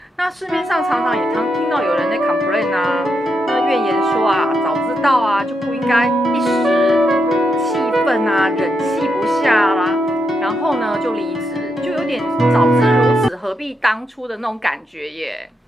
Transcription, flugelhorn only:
0.50 0.59 E4 medium
0.72 1.14 F#4 medium
1.12 1.35 A4 medium
1.34 1.78 B4 medium
1.77 1.98 D5 medium
1.97 2.18 C#5 medium
2.19 2.63 D5 medium
2.62 3.04 B4 medium
3.04 3.44 A4 medium
3.48 4.71 G4 medium
6.45 6.64 B4 medium
6.65 7.05 D5 medium
7.08 7.18 C#5 medium
7.27 7.71 B4 medium
7.70 7.92 A4 medium
7.92 8.02 B4 medium
8.13 8.54 A4 medium
8.56 9.00 A4 medium
8.99 9.42 B4 medium
9.42 9.82 A4 medium
12.41 12.80 B4 medium
12.81 13.25 A4 medium
13.24 13.28 G4 medium

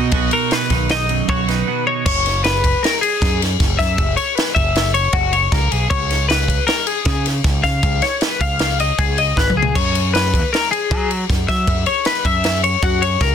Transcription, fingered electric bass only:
0.00 0.10 B2 medium
0.12 0.29 B1 loud
0.70 1.21 B1 medium
1.28 1.62 B1 loud
2.06 2.73 F#1 loud
3.22 3.55 F#2 loud
3.60 3.77 F#1 loud
3.79 3.96 F#2 medium
3.98 4.15 F#1 loud
4.56 5.06 F#1 medium
5.13 5.47 F#1 loud
5.52 5.69 C#2 loud
5.72 5.89 B1 medium
5.91 6.58 C#2 loud
7.06 7.39 C#3 loud
7.44 7.61 C#2 loud
7.63 7.80 C#3 medium
7.83 8.00 C#2 loud
8.41 8.90 C#2 medium
8.99 9.32 C#2 loud
9.37 9.53 G#1 medium
9.55 9.72 C#2 medium
9.76 10.42 F#2 loud
10.91 11.24 F#3 loud
11.29 11.46 F#2 loud
11.49 11.65 F#3 medium
11.67 11.84 F#2 loud
12.25 12.75 F#2 medium
12.83 13.16 F#2 loud
13.21 13.34 C#2 loud

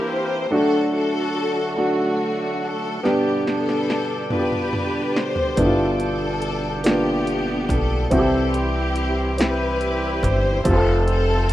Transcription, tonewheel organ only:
0.00 0.47 E3 medium
0.00 0.47 A#3 soft
0.00 0.47 C4 soft
0.00 0.47 G4 medium
0.50 3.00 D3 medium
0.50 3.00 F#3 soft
0.50 3.00 A3 soft
0.50 3.01 F#4 medium
3.03 8.07 D3 medium
3.03 8.07 G3 soft
3.03 3.10 A#3 soft
3.03 8.07 G4 medium
3.10 8.11 B2 medium
8.12 10.61 E3 medium
8.12 10.62 G3 medium
8.12 10.61 C4 medium
8.12 10.62 G4 medium
10.64 11.52 F3 medium
10.64 11.52 A3 soft
10.64 11.52 C4 soft
10.64 11.52 A4 medium

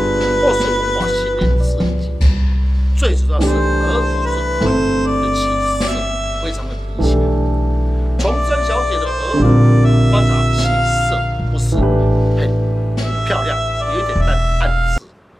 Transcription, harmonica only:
0.00 1.84 B4 medium
3.47 4.28 C5 medium
4.26 4.67 B4 medium
4.66 5.08 C5 medium
5.07 5.89 D5 medium
5.88 6.65 E5 medium
8.26 9.07 D5 medium
9.06 9.45 C5 medium
9.44 9.87 D5 medium
9.85 10.66 E5 medium
10.64 11.42 F5 medium
13.03 13.84 E5 medium
13.82 14.23 D5 medium
14.22 14.63 E5 medium
14.62 14.98 F5 medium

